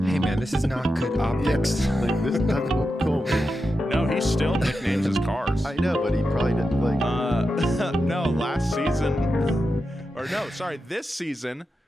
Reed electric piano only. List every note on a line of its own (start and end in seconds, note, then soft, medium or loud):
1.02 1.30 A3 medium
1.02 1.30 C4 medium
1.02 1.30 G4 medium
1.02 1.30 B4 medium
1.33 2.03 A3 medium
1.33 2.03 C4 medium
1.33 2.04 G4 medium
1.33 2.04 B4 medium
2.09 2.52 A3 medium
2.09 2.52 C4 medium
2.09 2.52 G4 medium
2.09 2.52 B4 medium
2.56 3.70 A3 medium
2.56 3.69 C4 medium
2.56 3.70 G4 medium
2.56 3.70 C5 loud
3.79 4.07 A3 medium
3.79 4.08 C4 medium
3.79 4.08 G4 medium
3.79 4.08 D5 loud
4.09 4.38 A3 medium
4.09 4.38 C4 medium
4.09 4.38 G4 medium
4.09 4.38 C5 medium
4.40 4.55 A3 medium
4.40 4.55 C4 medium
4.40 4.55 G4 medium
4.40 4.55 B4 medium
5.94 6.23 A#3 medium
5.94 6.23 C#4 medium
5.94 6.23 G#4 medium
5.94 6.23 C5 medium
6.25 6.96 A#3 medium
6.25 6.96 C#4 medium
6.25 6.96 G#4 medium
6.25 6.96 C#5 medium
7.01 7.45 A#3 medium
7.01 7.45 C#4 medium
7.01 7.45 G#4 medium
7.01 7.45 D#5 loud
7.48 8.62 A#3 medium
7.48 8.62 C#4 medium
7.48 8.62 G#4 medium
7.48 8.62 C#5 medium
8.56 8.85 G#5 medium
8.71 9.00 A#3 medium
8.71 9.00 C#4 medium
8.71 9.00 G#4 medium
8.71 9.01 D#5 loud
8.87 9.16 G5 medium
9.02 9.31 A#3 medium
9.02 9.31 C#4 medium
9.02 9.31 G#4 medium
9.02 9.31 C5 medium
9.17 9.46 F5 medium
9.33 9.48 A#3 medium
9.33 9.48 C#4 medium
9.33 9.48 G#4 medium
9.33 9.49 A#4 medium
9.49 9.77 A3 medium
9.49 9.78 C4 medium
9.49 9.77 G4 medium
9.49 9.78 B4 medium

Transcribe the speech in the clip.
Hey man, this is not good Yeah, optics. like this doesn't look cool, man. No, he still nicknames his cars. I know, but he probably did, like Uh, no, last season, or no, sorry, this season,